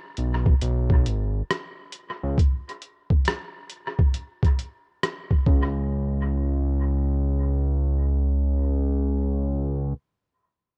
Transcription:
0, 0, Header, 1, 3, 480
1, 0, Start_track
1, 0, Tempo, 882353
1, 1292, Time_signature, 4, 2, 24, 8
1, 5864, End_track
2, 0, Start_track
2, 0, Title_t, "Analog synth bass"
2, 0, Program_c, 0, 38
2, 99, Note_on_c, 0, 35, 81
2, 295, Note_off_c, 0, 35, 0
2, 338, Note_on_c, 0, 35, 99
2, 578, Note_on_c, 0, 32, 88
2, 586, Note_off_c, 0, 35, 0
2, 774, Note_off_c, 0, 32, 0
2, 1215, Note_on_c, 0, 37, 97
2, 1295, Note_off_c, 0, 37, 0
2, 2975, Note_on_c, 0, 37, 92
2, 5406, Note_off_c, 0, 37, 0
2, 5864, End_track
3, 0, Start_track
3, 0, Title_t, "Drums"
3, 92, Note_on_c, 9, 42, 56
3, 147, Note_off_c, 9, 42, 0
3, 250, Note_on_c, 9, 36, 78
3, 304, Note_off_c, 9, 36, 0
3, 334, Note_on_c, 9, 42, 72
3, 389, Note_off_c, 9, 42, 0
3, 489, Note_on_c, 9, 36, 79
3, 543, Note_off_c, 9, 36, 0
3, 577, Note_on_c, 9, 42, 67
3, 631, Note_off_c, 9, 42, 0
3, 819, Note_on_c, 9, 37, 95
3, 820, Note_on_c, 9, 42, 69
3, 873, Note_off_c, 9, 37, 0
3, 874, Note_off_c, 9, 42, 0
3, 1046, Note_on_c, 9, 42, 64
3, 1100, Note_off_c, 9, 42, 0
3, 1293, Note_on_c, 9, 36, 90
3, 1301, Note_on_c, 9, 42, 64
3, 1348, Note_off_c, 9, 36, 0
3, 1355, Note_off_c, 9, 42, 0
3, 1463, Note_on_c, 9, 42, 37
3, 1517, Note_off_c, 9, 42, 0
3, 1532, Note_on_c, 9, 42, 53
3, 1587, Note_off_c, 9, 42, 0
3, 1687, Note_on_c, 9, 36, 86
3, 1742, Note_off_c, 9, 36, 0
3, 1768, Note_on_c, 9, 42, 60
3, 1783, Note_on_c, 9, 37, 103
3, 1823, Note_off_c, 9, 42, 0
3, 1837, Note_off_c, 9, 37, 0
3, 2011, Note_on_c, 9, 42, 53
3, 2065, Note_off_c, 9, 42, 0
3, 2170, Note_on_c, 9, 36, 82
3, 2224, Note_off_c, 9, 36, 0
3, 2253, Note_on_c, 9, 42, 71
3, 2307, Note_off_c, 9, 42, 0
3, 2409, Note_on_c, 9, 36, 83
3, 2418, Note_on_c, 9, 42, 34
3, 2463, Note_off_c, 9, 36, 0
3, 2473, Note_off_c, 9, 42, 0
3, 2496, Note_on_c, 9, 42, 66
3, 2550, Note_off_c, 9, 42, 0
3, 2738, Note_on_c, 9, 37, 93
3, 2739, Note_on_c, 9, 42, 72
3, 2792, Note_off_c, 9, 37, 0
3, 2793, Note_off_c, 9, 42, 0
3, 2887, Note_on_c, 9, 36, 71
3, 2941, Note_off_c, 9, 36, 0
3, 2973, Note_on_c, 9, 36, 100
3, 3027, Note_off_c, 9, 36, 0
3, 5864, End_track
0, 0, End_of_file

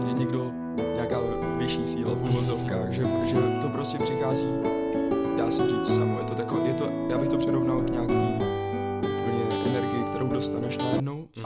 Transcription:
0, 0, Header, 1, 2, 480
1, 0, Start_track
1, 0, Tempo, 634249
1, 602, Time_signature, 4, 2, 24, 8
1, 8323, End_track
2, 0, Start_track
2, 0, Title_t, "Steel-string acoustic guitar"
2, 0, Program_c, 0, 25
2, 0, Note_on_c, 0, 40, 74
2, 0, Note_on_c, 0, 47, 57
2, 0, Note_on_c, 0, 52, 58
2, 0, Note_on_c, 0, 59, 45
2, 0, Note_on_c, 0, 67, 88
2, 0, Note_on_c, 0, 71, 92
2, 119, Note_off_c, 0, 67, 0
2, 120, Note_off_c, 0, 52, 0
2, 123, Note_on_c, 0, 52, 60
2, 124, Note_off_c, 0, 47, 0
2, 568, Note_off_c, 0, 40, 0
2, 589, Note_on_c, 0, 69, 90
2, 594, Note_off_c, 0, 71, 0
2, 596, Note_on_c, 0, 40, 73
2, 835, Note_off_c, 0, 69, 0
2, 838, Note_on_c, 0, 67, 68
2, 1069, Note_off_c, 0, 52, 0
2, 1072, Note_on_c, 0, 52, 57
2, 1546, Note_off_c, 0, 67, 0
2, 1550, Note_on_c, 0, 47, 56
2, 1555, Note_on_c, 0, 67, 45
2, 1800, Note_off_c, 0, 59, 0
2, 1803, Note_on_c, 0, 59, 42
2, 2037, Note_off_c, 0, 40, 0
2, 2040, Note_on_c, 0, 42, 58
2, 2282, Note_off_c, 0, 42, 0
2, 2284, Note_off_c, 0, 67, 0
2, 2285, Note_on_c, 0, 43, 52
2, 2303, Note_on_c, 0, 64, 79
2, 2494, Note_off_c, 0, 47, 0
2, 2528, Note_off_c, 0, 43, 0
2, 2531, Note_on_c, 0, 45, 73
2, 2536, Note_off_c, 0, 64, 0
2, 2539, Note_on_c, 0, 66, 93
2, 2561, Note_off_c, 0, 52, 0
2, 3016, Note_off_c, 0, 66, 0
2, 3019, Note_on_c, 0, 52, 57
2, 3028, Note_on_c, 0, 69, 95
2, 3257, Note_off_c, 0, 59, 0
2, 3260, Note_on_c, 0, 61, 40
2, 3494, Note_off_c, 0, 45, 0
2, 3497, Note_on_c, 0, 40, 58
2, 3501, Note_off_c, 0, 69, 0
2, 3515, Note_on_c, 0, 69, 94
2, 3731, Note_off_c, 0, 61, 0
2, 3740, Note_on_c, 0, 61, 42
2, 3863, Note_off_c, 0, 69, 0
2, 3866, Note_on_c, 0, 67, 88
2, 3956, Note_off_c, 0, 52, 0
2, 3966, Note_on_c, 0, 52, 58
2, 4218, Note_off_c, 0, 67, 0
2, 4229, Note_on_c, 0, 66, 82
2, 4418, Note_off_c, 0, 52, 0
2, 4423, Note_off_c, 0, 40, 0
2, 4425, Note_off_c, 0, 61, 0
2, 4446, Note_on_c, 0, 45, 74
2, 4450, Note_off_c, 0, 66, 0
2, 4460, Note_on_c, 0, 66, 87
2, 4696, Note_on_c, 0, 59, 39
2, 4925, Note_on_c, 0, 52, 58
2, 4933, Note_off_c, 0, 66, 0
2, 4945, Note_on_c, 0, 64, 75
2, 5171, Note_on_c, 0, 61, 45
2, 5400, Note_off_c, 0, 61, 0
2, 5405, Note_off_c, 0, 45, 0
2, 5405, Note_on_c, 0, 40, 58
2, 5409, Note_on_c, 0, 61, 47
2, 5641, Note_off_c, 0, 61, 0
2, 5650, Note_on_c, 0, 61, 42
2, 5891, Note_on_c, 0, 47, 60
2, 6117, Note_off_c, 0, 64, 0
2, 6120, Note_on_c, 0, 66, 91
2, 6125, Note_off_c, 0, 47, 0
2, 6131, Note_on_c, 0, 45, 57
2, 6329, Note_off_c, 0, 52, 0
2, 6330, Note_off_c, 0, 40, 0
2, 6334, Note_off_c, 0, 61, 0
2, 6354, Note_off_c, 0, 66, 0
2, 6356, Note_on_c, 0, 43, 76
2, 6357, Note_on_c, 0, 67, 101
2, 6364, Note_off_c, 0, 45, 0
2, 6599, Note_off_c, 0, 59, 0
2, 6602, Note_on_c, 0, 59, 42
2, 6824, Note_off_c, 0, 67, 0
2, 6833, Note_on_c, 0, 67, 102
2, 6837, Note_on_c, 0, 50, 59
2, 7066, Note_off_c, 0, 59, 0
2, 7075, Note_on_c, 0, 59, 41
2, 7194, Note_off_c, 0, 59, 0
2, 7194, Note_on_c, 0, 62, 37
2, 7297, Note_off_c, 0, 67, 0
2, 7300, Note_off_c, 0, 50, 0
2, 7306, Note_on_c, 0, 67, 93
2, 7309, Note_on_c, 0, 50, 57
2, 7555, Note_off_c, 0, 62, 0
2, 7567, Note_on_c, 0, 62, 45
2, 7789, Note_off_c, 0, 50, 0
2, 7798, Note_on_c, 0, 50, 63
2, 8041, Note_off_c, 0, 62, 0
2, 8044, Note_on_c, 0, 59, 42
2, 8168, Note_off_c, 0, 59, 0
2, 8168, Note_on_c, 0, 62, 38
2, 8250, Note_off_c, 0, 43, 0
2, 8266, Note_off_c, 0, 67, 0
2, 8269, Note_on_c, 0, 64, 86
2, 8285, Note_off_c, 0, 62, 0
2, 8290, Note_on_c, 0, 43, 73
2, 8322, Note_off_c, 0, 64, 0
2, 8323, Note_off_c, 0, 43, 0
2, 8323, Note_off_c, 0, 50, 0
2, 8323, End_track
0, 0, End_of_file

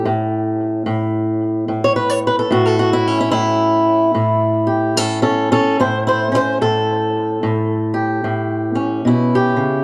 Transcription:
0, 0, Header, 1, 2, 480
1, 0, Start_track
1, 0, Tempo, 819672
1, 29, Time_signature, 4, 2, 24, 8
1, 5761, End_track
2, 0, Start_track
2, 0, Title_t, "Steel-string acoustic guitar"
2, 0, Program_c, 0, 25
2, 0, Note_on_c, 0, 61, 51
2, 32, Note_on_c, 0, 45, 71
2, 502, Note_off_c, 0, 45, 0
2, 504, Note_on_c, 0, 45, 75
2, 935, Note_off_c, 0, 61, 0
2, 983, Note_off_c, 0, 45, 0
2, 986, Note_on_c, 0, 45, 60
2, 1079, Note_on_c, 0, 73, 84
2, 1145, Note_off_c, 0, 73, 0
2, 1148, Note_on_c, 0, 71, 83
2, 1227, Note_off_c, 0, 71, 0
2, 1227, Note_on_c, 0, 73, 89
2, 1281, Note_off_c, 0, 73, 0
2, 1330, Note_on_c, 0, 71, 81
2, 1397, Note_off_c, 0, 71, 0
2, 1399, Note_on_c, 0, 69, 83
2, 1465, Note_off_c, 0, 45, 0
2, 1468, Note_on_c, 0, 45, 78
2, 1477, Note_on_c, 0, 66, 73
2, 1548, Note_off_c, 0, 69, 0
2, 1555, Note_on_c, 0, 69, 91
2, 1628, Note_off_c, 0, 66, 0
2, 1635, Note_on_c, 0, 66, 75
2, 1714, Note_off_c, 0, 69, 0
2, 1717, Note_on_c, 0, 64, 89
2, 1800, Note_off_c, 0, 66, 0
2, 1800, Note_on_c, 0, 61, 81
2, 1864, Note_off_c, 0, 64, 0
2, 1877, Note_on_c, 0, 64, 86
2, 1934, Note_off_c, 0, 64, 0
2, 1941, Note_on_c, 0, 64, 100
2, 1947, Note_off_c, 0, 45, 0
2, 1950, Note_on_c, 0, 45, 72
2, 2373, Note_off_c, 0, 61, 0
2, 2425, Note_off_c, 0, 45, 0
2, 2428, Note_on_c, 0, 45, 68
2, 2734, Note_on_c, 0, 67, 45
2, 2908, Note_off_c, 0, 67, 0
2, 2908, Note_on_c, 0, 61, 80
2, 2911, Note_off_c, 0, 45, 0
2, 2912, Note_off_c, 0, 64, 0
2, 2912, Note_on_c, 0, 69, 87
2, 2913, Note_on_c, 0, 45, 67
2, 3051, Note_off_c, 0, 61, 0
2, 3055, Note_off_c, 0, 69, 0
2, 3058, Note_on_c, 0, 61, 71
2, 3062, Note_on_c, 0, 69, 78
2, 3224, Note_off_c, 0, 61, 0
2, 3226, Note_off_c, 0, 69, 0
2, 3231, Note_on_c, 0, 61, 84
2, 3236, Note_on_c, 0, 69, 94
2, 3390, Note_off_c, 0, 61, 0
2, 3391, Note_off_c, 0, 45, 0
2, 3393, Note_off_c, 0, 69, 0
2, 3394, Note_on_c, 0, 64, 70
2, 3399, Note_on_c, 0, 45, 75
2, 3399, Note_on_c, 0, 72, 83
2, 3440, Note_off_c, 0, 64, 0
2, 3552, Note_off_c, 0, 72, 0
2, 3554, Note_on_c, 0, 64, 73
2, 3563, Note_on_c, 0, 72, 74
2, 3635, Note_off_c, 0, 64, 0
2, 3700, Note_on_c, 0, 61, 51
2, 3716, Note_off_c, 0, 72, 0
2, 3716, Note_on_c, 0, 64, 75
2, 3722, Note_off_c, 0, 64, 0
2, 3725, Note_on_c, 0, 72, 80
2, 3856, Note_off_c, 0, 61, 0
2, 3866, Note_off_c, 0, 45, 0
2, 3873, Note_off_c, 0, 72, 0
2, 3873, Note_on_c, 0, 45, 66
2, 3875, Note_on_c, 0, 69, 87
2, 4344, Note_off_c, 0, 45, 0
2, 4351, Note_on_c, 0, 45, 71
2, 4648, Note_on_c, 0, 67, 47
2, 4819, Note_off_c, 0, 45, 0
2, 4826, Note_on_c, 0, 45, 60
2, 4832, Note_off_c, 0, 69, 0
2, 5126, Note_on_c, 0, 61, 47
2, 5297, Note_off_c, 0, 45, 0
2, 5299, Note_on_c, 0, 47, 59
2, 5313, Note_on_c, 0, 64, 75
2, 5469, Note_off_c, 0, 67, 0
2, 5476, Note_on_c, 0, 67, 74
2, 5598, Note_off_c, 0, 47, 0
2, 5601, Note_on_c, 0, 49, 63
2, 5761, Note_off_c, 0, 49, 0
2, 5761, Note_off_c, 0, 61, 0
2, 5761, Note_off_c, 0, 64, 0
2, 5761, Note_off_c, 0, 67, 0
2, 5761, End_track
0, 0, End_of_file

